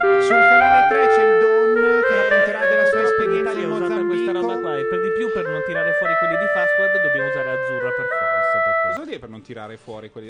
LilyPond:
\new Staff \with { instrumentName = "Clarinet" } { \time 6/8 \key a \phrygian \tempo 4. = 68 g'8 f''8 g''8 a'4. | bes'8 c''8 d''8 cis''8 a'8 g'8 | f'4. a'4. | \key e \phrygian c''8 d''8 e''8 d''4. |
c''4 b'8 e''4. | }